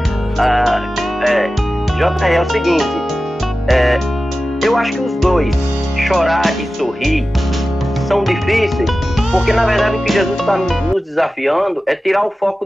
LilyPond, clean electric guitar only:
\new Staff \with { instrumentName = "Clean electric guitar" } { \time 6/8 \key cis \mixolydian \tempo 4. = 66 ais'4 eis'8 fis'4 gis'8 | fis'4 ais'8 gis'4 fis'8 | eis'2~ eis'8 r8 | r2. |
r4. gis'4 b'8 | ais'4 cis''4 cis''8 b'8 | }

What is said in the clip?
Ah, é, JR, é o seguinte, é, eu acho que os dois, chorar e sorrir, são difíceis, porque na verdade o que Jesus está nos desafiando é tirar o foco